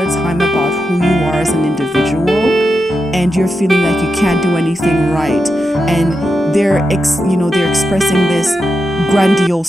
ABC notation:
X:1
M:4/4
L:1/16
Q:"Swing" 1/4=126
K:C
V:1 name="Alto saxophone"
G2 G6 F2 F3/2 F/2 G2 G2 | G2 A8 z4 G2- | G2 G6 F2 E2 D4 | E2 D8 z4 G2- |
G2 G2 G2 F2 G8 |]
V:2 name="Upright piano"
D,,4 [G,A,CF]2 z2 D,,4 [G,A,CF]2 z2 | [D,,D,]4 [G,A,CF]2 z2 D,,4 [G,A,CF]2 z2 | [D,,D,]4 [G,A,CF]2 z2 D,,4 [G,A,CF]2 z2 | [D,,D,]4 [G,A,CF]2 z2 [D,,D,]4 [G,A,CF]2 z2 |
D,,4 [G,A,CF]2 z2 D,,4 [G,A,CF]2 z2 |]